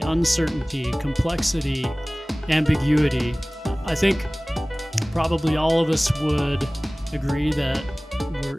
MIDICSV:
0, 0, Header, 1, 6, 480
1, 0, Start_track
1, 0, Key_signature, 2, "minor"
1, 0, Tempo, 454545
1, 20, Time_signature, 4, 2, 24, 8
1, 9018, End_track
2, 0, Start_track
2, 0, Title_t, "String machine"
2, 0, Program_c, 0, 50
2, 18, Note_on_c, 0, 76, 86
2, 7703, Note_on_c, 0, 74, 90
2, 7710, Note_off_c, 0, 76, 0
2, 9018, Note_off_c, 0, 74, 0
2, 9018, End_track
3, 0, Start_track
3, 0, Title_t, "Alto saxophone"
3, 0, Program_c, 1, 65
3, 258, Note_on_c, 1, 71, 95
3, 739, Note_off_c, 1, 71, 0
3, 887, Note_on_c, 1, 74, 85
3, 1021, Note_off_c, 1, 74, 0
3, 1124, Note_on_c, 1, 71, 89
3, 1185, Note_off_c, 1, 71, 0
3, 1216, Note_on_c, 1, 71, 75
3, 1312, Note_off_c, 1, 71, 0
3, 1940, Note_on_c, 1, 71, 86
3, 2034, Note_off_c, 1, 71, 0
3, 2083, Note_on_c, 1, 71, 77
3, 2145, Note_off_c, 1, 71, 0
3, 2178, Note_on_c, 1, 68, 91
3, 2351, Note_off_c, 1, 68, 0
3, 2802, Note_on_c, 1, 71, 91
3, 3119, Note_off_c, 1, 71, 0
3, 3139, Note_on_c, 1, 71, 95
3, 3526, Note_off_c, 1, 71, 0
3, 4098, Note_on_c, 1, 71, 95
3, 4579, Note_off_c, 1, 71, 0
3, 4719, Note_on_c, 1, 74, 84
3, 4857, Note_off_c, 1, 74, 0
3, 4965, Note_on_c, 1, 71, 90
3, 5025, Note_off_c, 1, 71, 0
3, 5055, Note_on_c, 1, 71, 79
3, 5151, Note_off_c, 1, 71, 0
3, 5776, Note_on_c, 1, 74, 95
3, 5950, Note_off_c, 1, 74, 0
3, 6016, Note_on_c, 1, 71, 86
3, 6112, Note_off_c, 1, 71, 0
3, 6162, Note_on_c, 1, 71, 74
3, 6224, Note_off_c, 1, 71, 0
3, 6401, Note_on_c, 1, 74, 101
3, 7065, Note_off_c, 1, 74, 0
3, 7936, Note_on_c, 1, 71, 94
3, 8418, Note_off_c, 1, 71, 0
3, 8567, Note_on_c, 1, 74, 88
3, 8701, Note_off_c, 1, 74, 0
3, 8808, Note_on_c, 1, 71, 88
3, 8867, Note_off_c, 1, 71, 0
3, 8902, Note_on_c, 1, 71, 76
3, 8995, Note_off_c, 1, 71, 0
3, 9018, End_track
4, 0, Start_track
4, 0, Title_t, "Synth stab"
4, 0, Program_c, 2, 62
4, 20, Note_on_c, 2, 61, 102
4, 20, Note_on_c, 2, 62, 89
4, 20, Note_on_c, 2, 69, 112
4, 105, Note_off_c, 2, 61, 0
4, 105, Note_off_c, 2, 62, 0
4, 105, Note_off_c, 2, 69, 0
4, 981, Note_on_c, 2, 62, 85
4, 981, Note_on_c, 2, 69, 99
4, 982, Note_on_c, 2, 61, 88
4, 1066, Note_off_c, 2, 61, 0
4, 1066, Note_off_c, 2, 62, 0
4, 1066, Note_off_c, 2, 69, 0
4, 1942, Note_on_c, 2, 65, 96
4, 1943, Note_on_c, 2, 62, 103
4, 1943, Note_on_c, 2, 68, 110
4, 2026, Note_off_c, 2, 62, 0
4, 2026, Note_off_c, 2, 65, 0
4, 2026, Note_off_c, 2, 68, 0
4, 2901, Note_on_c, 2, 65, 82
4, 2902, Note_on_c, 2, 68, 95
4, 2903, Note_on_c, 2, 62, 91
4, 2986, Note_off_c, 2, 62, 0
4, 2986, Note_off_c, 2, 65, 0
4, 2986, Note_off_c, 2, 68, 0
4, 3861, Note_on_c, 2, 59, 99
4, 3861, Note_on_c, 2, 62, 96
4, 3861, Note_on_c, 2, 67, 112
4, 3946, Note_off_c, 2, 59, 0
4, 3946, Note_off_c, 2, 62, 0
4, 3946, Note_off_c, 2, 67, 0
4, 4818, Note_on_c, 2, 62, 82
4, 4818, Note_on_c, 2, 67, 100
4, 4819, Note_on_c, 2, 59, 87
4, 4904, Note_off_c, 2, 59, 0
4, 4904, Note_off_c, 2, 62, 0
4, 4904, Note_off_c, 2, 67, 0
4, 5779, Note_on_c, 2, 61, 103
4, 5779, Note_on_c, 2, 64, 94
4, 5779, Note_on_c, 2, 66, 109
4, 5864, Note_off_c, 2, 64, 0
4, 5864, Note_off_c, 2, 66, 0
4, 5865, Note_off_c, 2, 61, 0
4, 6738, Note_on_c, 2, 61, 91
4, 6739, Note_on_c, 2, 64, 84
4, 6739, Note_on_c, 2, 66, 101
4, 6824, Note_off_c, 2, 61, 0
4, 6824, Note_off_c, 2, 64, 0
4, 6825, Note_off_c, 2, 66, 0
4, 7700, Note_on_c, 2, 61, 104
4, 7700, Note_on_c, 2, 62, 91
4, 7700, Note_on_c, 2, 69, 110
4, 7785, Note_off_c, 2, 61, 0
4, 7785, Note_off_c, 2, 62, 0
4, 7785, Note_off_c, 2, 69, 0
4, 8659, Note_on_c, 2, 62, 83
4, 8660, Note_on_c, 2, 61, 93
4, 8660, Note_on_c, 2, 69, 98
4, 8745, Note_off_c, 2, 61, 0
4, 8745, Note_off_c, 2, 62, 0
4, 8745, Note_off_c, 2, 69, 0
4, 9018, End_track
5, 0, Start_track
5, 0, Title_t, "Sub bass"
5, 0, Program_c, 3, 38
5, 19, Note_on_c, 3, 35, 100
5, 710, Note_off_c, 3, 35, 0
5, 886, Note_on_c, 3, 35, 88
5, 962, Note_off_c, 3, 35, 0
5, 1366, Note_on_c, 3, 30, 95
5, 1671, Note_off_c, 3, 30, 0
5, 1702, Note_on_c, 3, 35, 88
5, 1819, Note_off_c, 3, 35, 0
5, 2808, Note_on_c, 3, 28, 88
5, 2883, Note_off_c, 3, 28, 0
5, 3048, Note_on_c, 3, 32, 97
5, 3123, Note_off_c, 3, 32, 0
5, 3139, Note_on_c, 3, 35, 97
5, 3591, Note_off_c, 3, 35, 0
5, 3857, Note_on_c, 3, 33, 101
5, 4550, Note_off_c, 3, 33, 0
5, 4726, Note_on_c, 3, 33, 85
5, 4802, Note_off_c, 3, 33, 0
5, 5205, Note_on_c, 3, 45, 95
5, 5511, Note_off_c, 3, 45, 0
5, 5537, Note_on_c, 3, 38, 88
5, 5657, Note_off_c, 3, 38, 0
5, 6645, Note_on_c, 3, 38, 87
5, 6721, Note_off_c, 3, 38, 0
5, 6884, Note_on_c, 3, 42, 96
5, 6961, Note_off_c, 3, 42, 0
5, 6980, Note_on_c, 3, 33, 98
5, 7671, Note_off_c, 3, 33, 0
5, 7697, Note_on_c, 3, 35, 96
5, 8390, Note_off_c, 3, 35, 0
5, 8568, Note_on_c, 3, 35, 84
5, 8643, Note_off_c, 3, 35, 0
5, 9018, End_track
6, 0, Start_track
6, 0, Title_t, "Drums"
6, 18, Note_on_c, 9, 36, 116
6, 20, Note_on_c, 9, 42, 68
6, 124, Note_off_c, 9, 36, 0
6, 126, Note_off_c, 9, 42, 0
6, 260, Note_on_c, 9, 46, 111
6, 366, Note_off_c, 9, 46, 0
6, 499, Note_on_c, 9, 36, 116
6, 501, Note_on_c, 9, 38, 120
6, 501, Note_on_c, 9, 42, 67
6, 604, Note_off_c, 9, 36, 0
6, 607, Note_off_c, 9, 38, 0
6, 607, Note_off_c, 9, 42, 0
6, 648, Note_on_c, 9, 37, 68
6, 742, Note_on_c, 9, 46, 111
6, 754, Note_off_c, 9, 37, 0
6, 848, Note_off_c, 9, 46, 0
6, 888, Note_on_c, 9, 42, 36
6, 979, Note_on_c, 9, 36, 109
6, 981, Note_off_c, 9, 42, 0
6, 981, Note_on_c, 9, 42, 66
6, 1085, Note_off_c, 9, 36, 0
6, 1087, Note_off_c, 9, 42, 0
6, 1221, Note_on_c, 9, 46, 112
6, 1326, Note_off_c, 9, 46, 0
6, 1368, Note_on_c, 9, 42, 68
6, 1459, Note_on_c, 9, 36, 122
6, 1462, Note_off_c, 9, 42, 0
6, 1462, Note_on_c, 9, 38, 123
6, 1462, Note_on_c, 9, 42, 68
6, 1565, Note_off_c, 9, 36, 0
6, 1568, Note_off_c, 9, 38, 0
6, 1568, Note_off_c, 9, 42, 0
6, 1609, Note_on_c, 9, 42, 37
6, 1703, Note_on_c, 9, 46, 108
6, 1714, Note_off_c, 9, 42, 0
6, 1809, Note_off_c, 9, 46, 0
6, 1849, Note_on_c, 9, 46, 63
6, 1939, Note_on_c, 9, 36, 122
6, 1943, Note_on_c, 9, 42, 65
6, 1955, Note_off_c, 9, 46, 0
6, 2045, Note_off_c, 9, 36, 0
6, 2048, Note_off_c, 9, 42, 0
6, 2089, Note_on_c, 9, 37, 33
6, 2182, Note_on_c, 9, 46, 108
6, 2195, Note_off_c, 9, 37, 0
6, 2288, Note_off_c, 9, 46, 0
6, 2419, Note_on_c, 9, 36, 120
6, 2422, Note_on_c, 9, 38, 124
6, 2422, Note_on_c, 9, 42, 66
6, 2524, Note_off_c, 9, 36, 0
6, 2527, Note_off_c, 9, 38, 0
6, 2527, Note_off_c, 9, 42, 0
6, 2568, Note_on_c, 9, 37, 73
6, 2662, Note_on_c, 9, 46, 108
6, 2674, Note_off_c, 9, 37, 0
6, 2768, Note_off_c, 9, 46, 0
6, 2807, Note_on_c, 9, 42, 35
6, 2898, Note_on_c, 9, 36, 118
6, 2900, Note_off_c, 9, 42, 0
6, 2900, Note_on_c, 9, 42, 63
6, 3004, Note_off_c, 9, 36, 0
6, 3006, Note_off_c, 9, 42, 0
6, 3140, Note_on_c, 9, 37, 71
6, 3140, Note_on_c, 9, 38, 67
6, 3140, Note_on_c, 9, 46, 109
6, 3246, Note_off_c, 9, 37, 0
6, 3246, Note_off_c, 9, 38, 0
6, 3246, Note_off_c, 9, 46, 0
6, 3285, Note_on_c, 9, 42, 63
6, 3378, Note_on_c, 9, 36, 127
6, 3379, Note_off_c, 9, 42, 0
6, 3379, Note_on_c, 9, 38, 124
6, 3379, Note_on_c, 9, 42, 65
6, 3484, Note_off_c, 9, 36, 0
6, 3484, Note_off_c, 9, 38, 0
6, 3484, Note_off_c, 9, 42, 0
6, 3525, Note_on_c, 9, 42, 35
6, 3618, Note_on_c, 9, 46, 111
6, 3630, Note_off_c, 9, 42, 0
6, 3723, Note_off_c, 9, 46, 0
6, 3857, Note_on_c, 9, 36, 127
6, 3858, Note_on_c, 9, 42, 63
6, 3963, Note_off_c, 9, 36, 0
6, 3963, Note_off_c, 9, 42, 0
6, 4099, Note_on_c, 9, 46, 103
6, 4204, Note_off_c, 9, 46, 0
6, 4337, Note_on_c, 9, 36, 123
6, 4340, Note_on_c, 9, 38, 127
6, 4340, Note_on_c, 9, 42, 64
6, 4443, Note_off_c, 9, 36, 0
6, 4446, Note_off_c, 9, 38, 0
6, 4446, Note_off_c, 9, 42, 0
6, 4486, Note_on_c, 9, 37, 70
6, 4580, Note_on_c, 9, 46, 107
6, 4592, Note_off_c, 9, 37, 0
6, 4685, Note_off_c, 9, 46, 0
6, 4726, Note_on_c, 9, 42, 35
6, 4817, Note_on_c, 9, 36, 118
6, 4820, Note_off_c, 9, 42, 0
6, 4820, Note_on_c, 9, 42, 62
6, 4922, Note_off_c, 9, 36, 0
6, 4926, Note_off_c, 9, 42, 0
6, 5060, Note_on_c, 9, 46, 109
6, 5165, Note_off_c, 9, 46, 0
6, 5206, Note_on_c, 9, 42, 64
6, 5297, Note_on_c, 9, 36, 125
6, 5298, Note_off_c, 9, 42, 0
6, 5298, Note_on_c, 9, 38, 127
6, 5298, Note_on_c, 9, 42, 65
6, 5402, Note_off_c, 9, 36, 0
6, 5404, Note_off_c, 9, 38, 0
6, 5404, Note_off_c, 9, 42, 0
6, 5445, Note_on_c, 9, 42, 35
6, 5537, Note_on_c, 9, 46, 106
6, 5551, Note_off_c, 9, 42, 0
6, 5642, Note_off_c, 9, 46, 0
6, 5684, Note_on_c, 9, 46, 59
6, 5777, Note_on_c, 9, 36, 119
6, 5777, Note_on_c, 9, 42, 68
6, 5790, Note_off_c, 9, 46, 0
6, 5882, Note_off_c, 9, 36, 0
6, 5883, Note_off_c, 9, 42, 0
6, 5924, Note_on_c, 9, 37, 31
6, 6017, Note_on_c, 9, 46, 100
6, 6029, Note_off_c, 9, 37, 0
6, 6122, Note_off_c, 9, 46, 0
6, 6257, Note_on_c, 9, 36, 125
6, 6259, Note_on_c, 9, 38, 126
6, 6259, Note_on_c, 9, 42, 65
6, 6363, Note_off_c, 9, 36, 0
6, 6364, Note_off_c, 9, 38, 0
6, 6364, Note_off_c, 9, 42, 0
6, 6404, Note_on_c, 9, 37, 69
6, 6498, Note_on_c, 9, 46, 100
6, 6509, Note_off_c, 9, 37, 0
6, 6604, Note_off_c, 9, 46, 0
6, 6645, Note_on_c, 9, 42, 36
6, 6737, Note_on_c, 9, 36, 121
6, 6739, Note_off_c, 9, 42, 0
6, 6739, Note_on_c, 9, 42, 64
6, 6843, Note_off_c, 9, 36, 0
6, 6845, Note_off_c, 9, 42, 0
6, 6979, Note_on_c, 9, 37, 67
6, 6979, Note_on_c, 9, 38, 66
6, 6979, Note_on_c, 9, 46, 102
6, 7084, Note_off_c, 9, 37, 0
6, 7084, Note_off_c, 9, 38, 0
6, 7084, Note_off_c, 9, 46, 0
6, 7126, Note_on_c, 9, 42, 64
6, 7218, Note_on_c, 9, 36, 127
6, 7219, Note_off_c, 9, 42, 0
6, 7219, Note_on_c, 9, 38, 124
6, 7219, Note_on_c, 9, 42, 63
6, 7323, Note_off_c, 9, 36, 0
6, 7325, Note_off_c, 9, 38, 0
6, 7325, Note_off_c, 9, 42, 0
6, 7367, Note_on_c, 9, 42, 35
6, 7461, Note_on_c, 9, 46, 105
6, 7473, Note_off_c, 9, 42, 0
6, 7567, Note_off_c, 9, 46, 0
6, 7698, Note_on_c, 9, 36, 118
6, 7702, Note_on_c, 9, 42, 66
6, 7803, Note_off_c, 9, 36, 0
6, 7808, Note_off_c, 9, 42, 0
6, 7942, Note_on_c, 9, 46, 102
6, 8047, Note_off_c, 9, 46, 0
6, 8178, Note_on_c, 9, 36, 115
6, 8183, Note_on_c, 9, 38, 123
6, 8183, Note_on_c, 9, 42, 69
6, 8284, Note_off_c, 9, 36, 0
6, 8289, Note_off_c, 9, 38, 0
6, 8289, Note_off_c, 9, 42, 0
6, 8329, Note_on_c, 9, 37, 66
6, 8422, Note_on_c, 9, 46, 100
6, 8434, Note_off_c, 9, 37, 0
6, 8528, Note_off_c, 9, 46, 0
6, 8569, Note_on_c, 9, 42, 37
6, 8658, Note_on_c, 9, 36, 118
6, 8661, Note_off_c, 9, 42, 0
6, 8661, Note_on_c, 9, 42, 65
6, 8764, Note_off_c, 9, 36, 0
6, 8767, Note_off_c, 9, 42, 0
6, 8901, Note_on_c, 9, 46, 102
6, 9007, Note_off_c, 9, 46, 0
6, 9018, End_track
0, 0, End_of_file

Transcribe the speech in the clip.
uncertainty, complexity, ambiguity. Uh, I think probably all of us would agree that we're